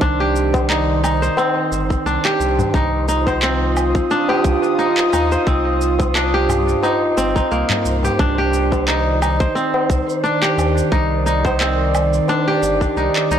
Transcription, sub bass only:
0.01 C2
1.71 G1
2.05 C2
2.40 C2
2.74 C2
4.44 C2
5.13 D#2
5.47 C2
7.17 G1
7.51 C2
7.85 C2
8.19 C2
9.89 C2
10.57 D#2
10.92 C2
12.62 G1
12.96 C2
13.31 C2

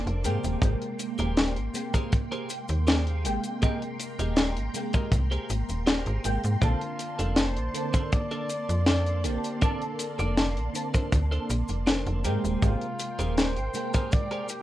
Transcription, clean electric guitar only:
Already playing: D4 A4 A#4 C5
0.25 G4 G#4 A#4 C5
1.00 muted clean electric guitar stroke
1.19 G4 G#4 A#4 C5
1.94 G4 G#4 A#4 C5
2.32 G4 G#4 A#4 C5
2.69 muted clean electric guitar stroke
2.87 G4 G#4 A#4 C5
3.62 G4 G#4 A#4 D#5
4.00 muted clean electric guitar stroke
4.19 G4 G#4 A#4 D#5
4.94 G4 G#4 A#4 D#5
5.31 G4 G#4 A#4 C5
5.69 muted clean electric guitar stroke
5.86 G4 G#4 A#4 C5
6.62 D4 A4 A#4 C5
6.99 muted clean electric guitar stroke
7.19 D4 A4 A#4 D5
7.93 D4 A4 A#4 C5
8.31 D4 A4 A#4 D5
8.69 muted clean electric guitar stroke
8.87 D4 A4 A#4 C5
9.62 D4 A4 A#4 D5
9.99 muted clean electric guitar stroke
10.19 D4 A4 A#4 D5
10.94 D4 A4 A#4 C5
11.31 D4 A4 A#4 C5
11.69 muted clean electric guitar stroke
11.86 D4 A4 A#4 C5
12.24 G4 G#4 A#4 C5
13.00 muted clean electric guitar stroke
13.19 G4 G#4 A#4 C5
13.94 G4 G#4 A#4 C5
14.31 G4 G#4 A#4 C5

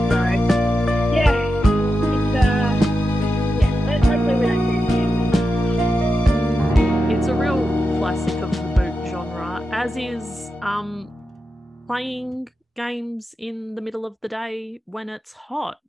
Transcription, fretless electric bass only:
0.11 A#1
1.26 F#1
1.64 G#1
2.42 G#1
3.62 G#1
4.03 A#1
4.89 A#1
5.33 A#1
6.26 D2
6.76 D#2

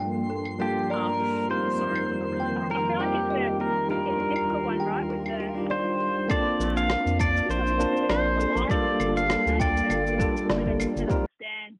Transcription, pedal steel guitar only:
0.62 G4
0.91 A#4
1.51 C5
2.71 A#4
3.01 G4
3.61 A#4
3.91 A#4
5.71 C5
6.31 D5
6.77 F5
7.21 D5
7.51 C5
8.11 C5
8.71 D5
9.17 F5
9.62 D5

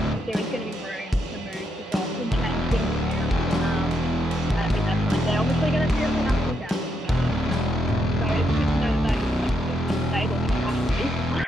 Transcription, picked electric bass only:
Already playing: D1
2.32 E1
2.71 D1
3.31 E1
4.50 A1
4.70 G#1
5.09 E1
5.89 D1
6.29 E1
7.09 E1
7.29 D1
7.49 E1
8.28 F#1
8.49 D2
9.09 B0
9.49 E1
10.49 B0
10.89 E1

